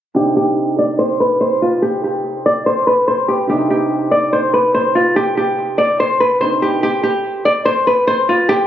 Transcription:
0.15 grand piano C3 C4 D4 D#4, nylon-string guitar G4
0.37 nylon-string guitar G4
0.79 nylon-string guitar D5
0.99 nylon-string guitar C5
1.20 nylon-string guitar B4
1.41 nylon-string guitar C5
1.62 nylon-string guitar F4
1.82 nylon-string guitar G4
2.04 nylon-string guitar G4
2.46 nylon-string guitar D5
2.66 nylon-string guitar C5
2.87 nylon-string guitar B4
3.08 nylon-string guitar C5
3.28 nylon-string guitar G4
3.47 grand piano C3 C4 D4 D#4, nylon-string guitar G4
3.70 nylon-string guitar G4
4.11 nylon-string guitar D5
4.33 nylon-string guitar C5
4.54 nylon-string guitar B4
4.74 nylon-string guitar C5
4.95 nylon-string guitar F4
5.16 nylon-string guitar G4
5.37 nylon-string guitar G4
5.78 nylon-string guitar D5
6.00 nylon-string guitar C5
6.20 nylon-string guitar B4
6.40 grand piano C3 C4 D4 D#4, nylon-string guitar C5
6.62 nylon-string guitar G4
6.83 nylon-string guitar G4
7.03 nylon-string guitar G4
7.45 nylon-string guitar D5
7.65 nylon-string guitar C5
7.87 nylon-string guitar B4
8.07 nylon-string guitar C5
8.29 nylon-string guitar F4
8.49 nylon-string guitar G4

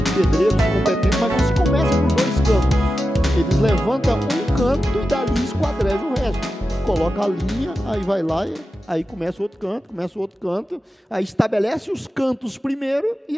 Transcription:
Already playing: synth keys F#3 G#3 C#4 D#4 G#4, analog synth pad G#3 C#4 F#4, grand piano D#5
0.06 analog synth bass G#1, snare, clap, closed hi-hat, tambourine
0.24 analog synth bass G#1, kick
0.33 grand piano C#5, open hi-hat, tambourine
0.50 analog synth bass G#1, closed hi-hat
0.58 analog synth bass A1, synth keys F#3 B3 C#4 E4 A4, horn section A3 B3 C#4 F#4 A4, analog synth pad A3, grand piano E5, kick, closed hi-hat, tambourine
0.86 grand piano D#5, closed hi-hat, tambourine
1.03 analog synth bass A1, kick, closed hi-hat
1.12 grand piano C#5, snare, clap, closed hi-hat, tambourine
1.29 analog synth bass A1, horn section A3 B3 C#4 F#4 A4
1.39 analog synth bass A1, grand piano B4, kick, closed hi-hat, tambourine
1.56 kick, closed hi-hat
1.65 analog synth bass C#2, analog synth pad C#3 G#3 B3 E4, synth keys G#3 B3 C#4 E4 B4, grand piano C#5, closed hi-hat
1.82 horn section G#3 B3 C#4 E4 G#4
1.91 analog synth bass E2, synth keys G#3 B3 C#4 E4 B4, closed hi-hat, tambourine
2.10 closed hi-hat
2.18 snare, clap, closed hi-hat, tambourine
2.36 analog synth bass C#2
2.44 analog synth bass B1, horn section G#3 B3 C#4 E4 G#4, open hi-hat, tambourine
2.62 analog synth bass C2, closed hi-hat
2.71 analog synth bass C#2, analog synth pad C#3 G#3 B3 E4, synth keys G#3 C#4 E4 B4, horn section G#3 B3 C#4 E4 G#4, kick, closed hi-hat, tambourine
2.97 synth keys G#3 C#4 E4 C#5, closed hi-hat, tambourine
3.15 analog synth bass E2, kick, closed hi-hat
3.24 analog synth bass C#2, snare, clap, closed hi-hat, tambourine
3.51 analog synth bass C#3, kick, open hi-hat, tambourine
3.68 horn section G#3 B3 C#4 E4 G#4, kick, closed hi-hat
3.78 closed hi-hat
4.04 analog synth bass G#2, horn section G#3 B3 C#4 E4 G#4, synth keys D#5 B5, kick, snare, closed hi-hat, tambourine
4.22 synth keys B4 G#5, closed hi-hat
4.30 synth keys F#5, snare, clap, closed hi-hat, tambourine
4.48 analog synth bass C#3, synth keys G#4 E5, kick
4.57 analog synth bass F#1, synth keys F#3 A3 E4 G#4, analog synth pad F#3 A3 G#4, open hi-hat, tambourine
4.74 closed hi-hat
4.83 horn section G#3 A3 E4 F#4 G#4, kick, closed hi-hat, tambourine
5.02 analog synth bass F#1
5.10 synth keys F#3 A3 E4 G#4, horn section G#3 A3 E4 F#4 G#4, closed hi-hat, tambourine
5.27 analog synth bass F#1, kick, closed hi-hat
5.36 analog synth bass F#2, snare, clap, closed hi-hat, tambourine
5.54 analog synth bass F#2
5.63 horn section G#3 A3 E4 F#4 G#4, kick, open hi-hat, tambourine
5.81 analog synth bass F#1, kick, closed hi-hat
5.89 horn section G#3 A3 E4 F#4 G#4, closed hi-hat
6.16 analog synth bass F#1, synth keys B4 G#5, kick, snare, closed hi-hat, tambourine
6.33 horn section G#3 A3 E4 F#4 G#4, synth keys G#4 E5, closed hi-hat
6.43 synth keys F#4 D#5, snare, clap, closed hi-hat, tambourine
6.61 analog synth bass E1, synth keys E4 C#5
6.69 analog synth bass F#1, horn section G#3 A3 E4 F#4 G#4, synth keys D#4 B4, open hi-hat, tambourine
6.87 analog synth bass G1, synth keys C#4 A4, closed hi-hat
6.95 analog synth bass G#1, synth keys F#3 C#4 D#4 G#4, horn section G#3 C#4 D#4 F#4 G#4, analog synth pad G#3 C#4 F#4, kick, closed hi-hat, tambourine
7.23 synth keys F#3 C#4 D#4 G4, closed hi-hat, tambourine
7.30 synth keys G#4
7.40 analog synth bass B1, kick, closed hi-hat
7.49 analog synth bass G#1, snare, clap, closed hi-hat, tambourine
7.76 analog synth bass G#2, kick, open hi-hat, tambourine
7.93 horn section G#3 C#4 D#4 F#4 G#4, kick, closed hi-hat
8.03 closed hi-hat
8.28 analog synth bass F#2, horn section G#3 C#4 D#4 F#4 G#4, kick, snare, closed hi-hat, tambourine
8.47 closed hi-hat
8.56 snare, clap, closed hi-hat, tambourine
8.74 analog synth bass G#2, kick
8.83 open hi-hat, tambourine
9.00 analog synth bass G#1, closed hi-hat
9.08 analog synth bass A1, synth keys F#3 B3 C#4 A4, horn section A3 B3 C#4 F#4 A4, analog synth pad A3, kick, closed hi-hat, tambourine
9.27 analog synth bass A1
9.35 synth keys F#3 B3 C#4 B4, horn section A3 B3 C#4 F#4 A4, closed hi-hat, tambourine
9.53 analog synth bass A1, kick, closed hi-hat
9.62 analog synth bass A2, snare, clap, closed hi-hat, tambourine
9.81 analog synth bass A2
9.88 horn section A3 B3 C#4 F#4 A4, kick, closed hi-hat, tambourine
10.06 analog synth bass A1, kick, closed hi-hat
10.14 analog synth bass A2, horn section A3 B3 C#4 F#4 A4, closed hi-hat
10.34 analog synth bass A1
10.42 synth keys E5, kick, closed hi-hat, tambourine
10.59 analog synth bass C#2, horn section A3 B3 C#4 F#4 A4, kick, closed hi-hat
10.68 analog synth bass A1, synth keys F#5, kick, closed hi-hat
10.86 analog synth bass G#1
10.94 horn section A3 B3 C#4 F#4 A4, synth keys B5, kick, open hi-hat
11.12 analog synth bass A1, snare, closed hi-hat

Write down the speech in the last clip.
pedreiros competentes, mas não se começa por dois cantos. Eles levantam um canto e dali esquadrejam o resto. Coloca a linha, aí vai lá, aí começa outro canto, começa outro canto, aí estabelece os cantos primeiro e